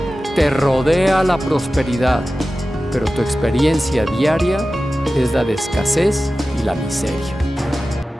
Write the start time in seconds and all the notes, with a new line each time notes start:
Already playing: F#3 G#3 C#4 G#4 A#4
0.07 F#4
0.25 G#4, shaker
0.40 F#1 F#3 G#3 C#4 G#4, kick, shaker
0.59 snare, shaker
0.73 G#3
0.93 shaker
1.07 F#3 G#3 C#4 G#4, snare, shaker
1.25 shaker
1.40 F1 G#3 C#4 G#4, shaker
1.59 shaker
1.73 F#3 G#3 C#4 G#4, kick, shaker
1.93 shaker
2.06 F#1 G#3 C#4 F#4 G#4, kick
2.27 shaker
2.39 F#3 G#3 C#4 G#4, snare, shaker
2.59 shaker
2.73 G#1 F#4
2.92 shaker
3.06 C#2 C#3 F3 G#3 C#4 G#4, kick, shaker
3.26 shaker
3.40 G#3
3.59 A#4, shaker
3.73 F3 G#3 C#4 G#4, snare, shaker
3.92 shaker
4.06 C2 G#3 C#4 G#4 C#5
4.25 shaker
4.40 F3 G#3 C#4 G#4 D#5, kick, shaker
4.59 shaker
4.72 C#2 G#3 C#4 F4 G#4 C#5
4.92 shaker
5.06 F3 G#3 C#4 G#4 A#4, snare, shaker
5.25 shaker
5.40 F4
5.57 G#4, shaker
5.72 C#2 C#3 F3 G#3 C#4 G#4, kick, shaker
5.91 snare, shaker
6.06 G#3
6.25 shaker
6.39 F3 G#3 C#4 G#4, snare, shaker
6.58 shaker
6.73 C2 G#3 C#4 G#4
6.91 shaker
7.07 F3 G#3 C#4 G#4, shaker
7.25 shaker
7.40 C#2 G#3 C#4 F4 G#4, kick
7.59 shaker
7.73 F3 G#3 C#4 G#4, snare, shaker
7.91 shaker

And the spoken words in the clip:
Te rodea la prosperidad, pero tu experiencia diaria es la de escasez y la miseria.